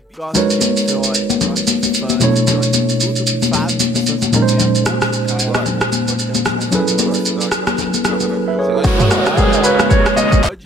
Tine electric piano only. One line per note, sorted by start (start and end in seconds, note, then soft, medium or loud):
0.33 2.16 G#3 medium
0.33 2.17 D#4 medium
0.33 2.17 F#4 medium
0.33 2.18 A#4 medium
0.33 2.18 B4 medium
0.38 2.18 C#5 medium
2.19 4.28 B2 medium
2.19 4.29 A3 medium
2.19 2.29 C#4 medium
2.19 4.30 E4 medium
2.24 4.31 C#5 medium
2.28 4.33 D4 medium
4.32 6.41 A#2 medium
4.32 6.41 G#3 medium
4.32 6.42 C#4 medium
4.32 6.42 D#4 medium
4.36 4.42 A#4 medium
4.42 6.46 C5 medium
6.71 8.01 F#3 medium
6.71 8.02 C#4 medium
6.71 8.02 E4 medium
6.71 8.03 G#4 medium
6.71 8.03 A4 medium
6.75 8.04 B4 medium
8.04 8.84 F#3 medium
8.04 8.85 C#4 medium
8.04 8.32 E4 soft
8.04 8.32 G#4 soft
8.04 8.32 A4 medium
8.04 8.13 A#4 soft
8.13 8.35 B4 medium
8.48 8.58 B4 medium
8.48 8.58 E5 medium
8.59 8.73 G#4 medium
8.59 8.73 C#5 medium
8.74 8.99 E4 medium
8.74 8.99 A4 medium
8.84 9.29 G#3 medium
8.84 9.29 F#4 medium
8.84 9.29 A#4 medium
8.84 9.29 B4 medium
8.84 9.30 C#5 medium
9.37 9.60 G#3 medium
9.37 9.60 F#4 medium
9.37 9.60 A#4 medium
9.37 9.60 B4 medium
9.37 9.61 C#5 medium
9.64 10.49 G#3 medium
9.64 10.49 F#4 medium
9.64 10.49 A#4 medium
9.64 10.49 B4 medium
9.64 10.49 C#5 medium